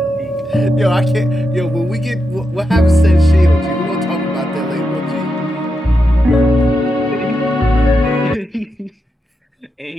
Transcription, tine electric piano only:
0.00 0.56 C#5 loud
0.00 0.53 D5 medium
0.53 1.82 B2 medium
0.53 1.82 A3 medium
0.53 1.83 D4 medium
0.53 2.26 D5 medium
2.70 6.21 F#3 medium
2.70 6.23 D#4 medium
2.75 6.24 F4 medium
2.75 6.25 C#5 medium
6.25 8.35 B3 medium
6.25 8.35 D4 medium
6.31 8.35 A4 medium
6.31 8.35 C#5 medium

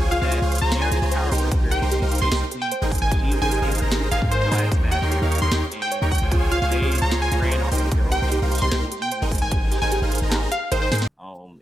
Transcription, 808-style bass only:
0.00 0.20 C#2 loud
0.22 0.40 C#2 loud
0.42 0.60 C#2 loud
0.62 0.90 C#2 loud
0.91 1.00 C#2 loud
1.02 1.30 C#2 medium
1.31 1.50 C2 loud
1.52 1.80 C2 loud
1.82 2.00 C2 medium
2.02 2.20 C2 loud
2.22 2.30 C2 loud
2.32 2.43 C2 loud
2.82 3.00 G#1 loud
3.02 3.40 G#1 loud
3.42 3.60 G#1 loud
3.62 3.80 G#1 loud
3.82 4.10 G#1 loud
4.11 4.20 G#1 loud
4.22 4.50 G#2 loud
4.51 4.70 G#2 loud
4.72 5.00 D#2 loud
5.02 5.20 D#2 medium
5.22 5.40 D#2 loud
5.42 5.50 D#2 loud
5.51 5.63 D#2 medium
6.02 6.20 D#2 loud
6.22 6.60 C#2 loud
6.62 6.80 C#2 medium
6.82 7.00 C#2 loud
7.02 7.30 C#2 loud
7.32 7.40 C#2 loud
7.42 7.70 C#2 loud
7.71 7.90 C2 medium
7.92 8.20 C2 loud
8.22 8.40 C2 loud
8.42 8.60 C2 loud
8.62 8.70 C2 loud
8.72 8.83 C2 loud
9.22 9.40 G#1 loud
9.42 9.80 G#1 loud
9.82 10.00 G#1 medium
10.02 10.20 G#1 loud
10.22 10.47 G#1 loud
10.71 10.90 G#1 medium
10.91 11.08 G#2 loud

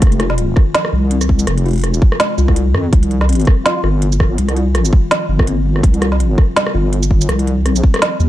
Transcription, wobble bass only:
0.02 0.55 F1 loud
0.93 1.46 C2 loud
1.47 2.00 F1 loud
2.38 2.73 C2 loud
2.74 2.91 F2 medium
2.93 3.46 C2 loud
3.84 4.37 G1 loud
4.39 4.92 C2 loud
5.29 5.82 G1 loud
5.83 6.37 C2 loud
6.75 7.28 G1 loud
7.29 7.82 C2 medium
8.20 8.29 D#2 loud

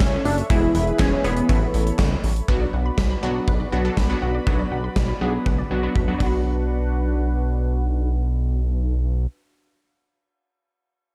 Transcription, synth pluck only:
0.00 0.22 E3 medium
0.00 0.22 A3 medium
0.00 0.22 E4 medium
0.00 0.22 F#4 medium
0.50 0.92 E3 medium
0.50 0.92 G#3 medium
0.50 0.92 B3 medium
0.50 0.92 E4 medium
0.50 0.92 G#4 medium
1.00 1.20 E3 medium
1.00 1.20 G#3 medium
1.00 1.20 B3 medium
1.00 1.20 E4 medium
1.00 1.20 G#4 medium
1.24 1.48 E3 medium
1.24 1.49 G#3 medium
1.24 1.48 B3 medium
1.24 1.48 E4 medium
1.24 1.49 G#4 medium
1.49 2.32 E3 medium
1.49 2.32 A3 medium
1.49 2.32 B3 medium
1.49 2.32 C#4 medium
1.49 2.32 E4 medium
2.48 3.11 F#3 medium
2.48 3.11 B3 medium
2.48 3.11 D4 medium
2.48 3.11 F#4 loud
3.23 3.64 F#3 medium
3.23 3.64 B3 medium
3.23 3.64 D4 medium
3.23 3.64 F#4 loud
3.72 3.83 F#3 medium
3.72 3.83 B3 medium
3.72 3.83 D4 medium
3.72 3.83 F#4 loud
3.85 4.06 F#3 medium
3.85 4.06 B3 medium
3.85 4.06 D4 medium
3.85 4.06 A4 loud
4.10 4.41 F#3 medium
4.10 4.41 B3 medium
4.10 4.41 D4 medium
4.10 4.41 F#4 loud
4.47 5.09 F#3 medium
4.47 5.09 B3 medium
4.47 5.09 D4 medium
4.47 5.09 F#4 loud
5.21 5.63 F#3 medium
5.21 5.63 B3 medium
5.21 5.63 D4 medium
5.21 5.63 G#4 medium
5.71 5.81 F#3 medium
5.71 5.81 B3 medium
5.71 5.81 D4 medium
5.71 5.81 F#4 loud
5.83 6.04 F#3 medium
5.83 6.04 B3 medium
5.83 6.04 D4 medium
5.83 6.04 F#4 medium
6.08 6.17 F#3 medium
6.08 6.18 B3 medium
6.08 6.20 D4 medium
6.08 6.20 F#4 loud
6.18 9.24 F#3 medium
6.18 9.26 B3 medium
6.18 9.27 D4 medium
6.22 9.28 F#4 medium

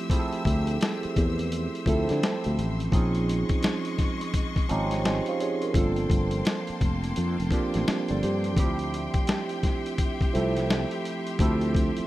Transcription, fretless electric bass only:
0.46 0.76 D2 loud
1.05 muted fretless electric bass stroke soft
1.18 1.66 E2 medium
1.87 2.06 D2 medium
2.11 2.21 D3 loud
2.46 2.56 D2 medium
2.59 2.88 A1 medium
2.93 3.42 A#1 loud
3.51 muted fretless electric bass stroke soft
4.71 5.19 G#1 medium
5.75 6.05 G1 loud
6.11 6.41 G1 loud
6.70 muted fretless electric bass stroke soft
6.82 7.12 F1 medium
7.17 7.36 F2 medium
7.40 7.50 F1 medium
7.75 7.86 A1 medium
8.10 8.21 G1 medium
8.23 8.58 G2 medium
8.58 9.07 D2 loud
9.15 muted fretless electric bass stroke soft
10.35 10.84 C2 medium
11.40 11.89 D2 loud
11.99 muted fretless electric bass stroke soft

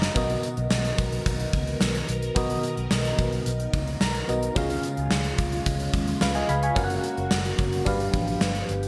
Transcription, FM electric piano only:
0.00 0.14 D#5 medium
0.00 0.17 A#5 medium
0.15 0.94 B2 medium
0.15 2.31 B3 medium
0.15 2.32 F#4 medium
0.15 2.32 A#4 medium
0.15 2.33 D#5 medium
2.35 3.15 B2 medium
2.35 4.24 B3 medium
2.35 4.25 F#4 medium
2.35 4.25 A#4 medium
2.35 4.26 D#5 medium
4.01 4.52 A#5 medium
4.28 4.56 B3 medium
4.28 4.56 F#4 medium
4.28 4.56 A#4 medium
4.28 4.57 D#5 medium
4.55 5.35 C#3 medium
4.55 6.72 C#4 medium
4.55 6.72 F4 medium
4.55 6.73 G#4 medium
4.55 6.19 F5 medium
6.22 6.35 B4 medium
6.22 6.34 F5 medium
6.35 6.48 D#5 medium
6.35 6.48 G#5 medium
6.49 6.62 F5 medium
6.49 6.62 B5 medium
6.63 6.89 G#5 medium
6.63 6.89 C#6 medium
6.75 7.84 C#4 medium
6.75 7.84 F#4 medium
6.75 7.84 A#4 medium
6.75 6.83 F5 medium
6.84 7.88 F#5 medium
7.85 8.65 G2 medium
7.85 8.88 D4 medium
7.85 8.88 G4 medium
7.85 8.88 B4 medium
7.85 8.88 F5 medium

